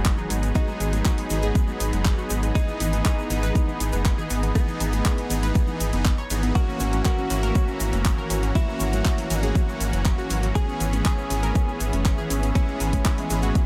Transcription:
Already playing: F#1 F#3 B3 D#4 G#4 D#5 F#5 B5, sub drop
0.05 G#3, kick, clap, closed hi-hat, shaker
0.18 D#4, low conga, shaker
0.30 G#1 G#3, open hi-hat, high woodblock, shaker
0.43 G#3, closed hi-hat, shaker
0.55 F#3 B3 D#4 F#4 G#4, kick, closed hi-hat, high conga, shaker
0.68 G#3, high woodblock, shaker
0.80 G#1 G#3, open hi-hat, low conga, shaker
0.93 G#3, closed hi-hat, high conga, shaker
1.05 F#4, kick, clap, closed hi-hat, shaker
1.18 G#3, open hi-hat, high woodblock, shaker
1.30 G#1 F#3 G#3 B3 D#4 G#4, open hi-hat, low conga, shaker
1.42 G#4, closed hi-hat, high conga, shaker
1.55 G#3, kick, closed hi-hat, shaker
1.68 G#3, high woodblock, shaker
1.80 G#1, open hi-hat, shaker
1.93 F#1 G#3, closed hi-hat, shaker
2.05 G#3, kick, clap, closed hi-hat, high woodblock, shaker
2.18 F#4, shaker
2.30 G#1 G#3, open hi-hat, shaker
2.43 G#3, closed hi-hat, shaker
2.55 E3 D#4 G#4, kick, closed hi-hat, high conga, high woodblock, shaker
2.68 B3, shaker
2.80 G#1 B3, open hi-hat, low conga, shaker
2.93 B3, closed hi-hat, high conga, shaker
3.05 D#4 G#4, kick, clap, closed hi-hat, shaker
3.18 B3, shaker
3.30 G#1 E3 B3 D#4 G#4, open hi-hat, low conga, shaker
3.43 B4, closed hi-hat, high conga, high woodblock, shaker
3.55 B3, kick, closed hi-hat, shaker
3.68 B3, shaker
3.80 G#1, open hi-hat, shaker
3.92 F#1 B3, closed hi-hat, high conga, high woodblock, shaker
4.05 B3, kick, clap, closed hi-hat, shaker
4.18 G#4, low conga, shaker
4.30 G#1 B3, open hi-hat, shaker
4.43 B3, closed hi-hat, high woodblock, shaker
4.55 E3 B3 G#4, kick, closed hi-hat, high conga, shaker
4.68 B3, shaker
4.80 G#1 B3, open hi-hat, low conga, high woodblock, shaker
4.93 B3, closed hi-hat, high conga, shaker
5.05 G#4, kick, clap, closed hi-hat, shaker
5.18 B3, open hi-hat, shaker
5.30 G#1 E3 B3 D#4 G#4, open hi-hat, low conga, high woodblock, shaker
5.43 B4, closed hi-hat, high conga, shaker
5.55 B3, kick, closed hi-hat, shaker
5.67 B3, shaker
5.80 G#1, open hi-hat, high woodblock, shaker
5.93 F#1 E3 B3 D#4 G#4, closed hi-hat, shaker
6.05 B3, kick, clap, closed hi-hat, shaker
6.18 C#5, high woodblock, shaker
6.30 G#1 E3 B3 D#4 G#4, open hi-hat, shaker
6.43 B3, closed hi-hat, shaker
6.55 E3 A#3 C#4 F#4 A#4 C#5 E5 A#5, kick, closed hi-hat, high conga, shaker
6.68 C#4, shaker
6.80 G#1 C#4, open hi-hat, low conga, shaker
6.93 C#4, closed hi-hat, high conga, high woodblock, shaker
7.05 F#4 A#4, kick, clap, closed hi-hat, shaker
7.18 C#4, shaker
7.30 G#1 E3 A#3 C#4 F#4, open hi-hat, low conga, high woodblock, shaker
7.43 A#4, closed hi-hat, high conga, shaker
7.55 C#4, kick, closed hi-hat, shaker
7.68 C#4, shaker
7.80 G#1, open hi-hat, high woodblock, shaker
7.93 F#1 C#4, closed hi-hat, high conga, shaker
8.05 C#4, kick, clap, closed hi-hat, shaker
8.18 A#4, low conga, shaker
8.30 G#1 C#4, open hi-hat, high woodblock, shaker
8.43 C#4, closed hi-hat, shaker
8.55 E3 A#3 C#4 E4 F#4 F#5, kick, closed hi-hat, high conga, shaker
8.68 F#3, high woodblock, shaker
8.80 G#1 F#3, open hi-hat, low conga, shaker
8.93 F#3, closed hi-hat, high conga, shaker
9.05 F#4, kick, clap, closed hi-hat, shaker
9.18 F#3, open hi-hat, high woodblock, shaker
9.30 G#1 E3 F#3 A#3 C#4 F#4, open hi-hat, low conga, shaker
9.43 G#4, closed hi-hat, high conga, shaker
9.55 F#3, kick, closed hi-hat, shaker
9.68 F#3, high woodblock, shaker
9.80 G#1, open hi-hat, shaker
9.93 F#1 F#3, closed hi-hat, shaker
10.05 F#3, kick, clap, closed hi-hat, high woodblock, shaker
10.18 F#4, shaker
10.30 G#1 F#3, open hi-hat, shaker
10.43 F#3, closed hi-hat, shaker
10.55 E3 B3 C#4 G#4 E5 B5, kick, closed hi-hat, high conga, high woodblock, shaker
10.68 C#4, shaker
10.80 G#1 C#4, open hi-hat, low conga, shaker
10.93 C#4, closed hi-hat, high conga, shaker
11.05 G#4, kick, clap, closed hi-hat, shaker
11.18 C#4, shaker
11.30 G#1 E3 B3 C#4 G#4, open hi-hat, low conga, shaker
11.43 A#4, closed hi-hat, high conga, high woodblock, shaker
11.55 C#4, kick, closed hi-hat, shaker
11.68 C#4, shaker
11.80 G#1, open hi-hat, shaker
11.92 F#1 C#4, closed hi-hat, high conga, high woodblock, shaker
12.05 C#4, kick, clap, closed hi-hat, shaker
12.18 G#4, low conga, shaker
12.30 G#1 C#4, open hi-hat, shaker
12.43 C#4, closed hi-hat, high woodblock, shaker
12.55 E3 B3 C#4 E4 G#4, kick, closed hi-hat, high conga, shaker
12.68 G#3, shaker
12.80 G#1 G#3, open hi-hat, low conga, high woodblock, shaker
12.93 G#3, kick, closed hi-hat, high conga, shaker
13.05 E4, kick, clap, closed hi-hat, shaker
13.18 G#3, open hi-hat, shaker
13.30 G#1 E3 G#3 B3 C#4 G#4, open hi-hat, low conga, high woodblock, shaker
13.42 F#4, closed hi-hat, high conga, shaker
13.55 G#3, kick, closed hi-hat, reverse cymbal, shaker

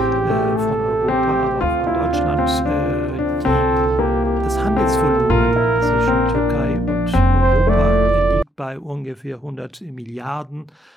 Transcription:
Already playing: A1 A3 C4 G4
0.30 A3
0.57 A4
1.08 C4 G4
1.61 D2 D3 F4
1.87 E4
2.13 D4
2.38 C4
2.66 D4
3.19 D4
3.45 C2 C3 A#3 C4 E4 A4
3.99 A#3 G4
4.26 G4
4.77 C4 A4
5.30 A#1 F3 D4 F4 A#4
5.56 E4
5.82 D4
6.08 C4
6.35 D4
6.88 D4
7.13 F1 F3 C4 E4 A4
7.42 C5
7.67 A3 D5

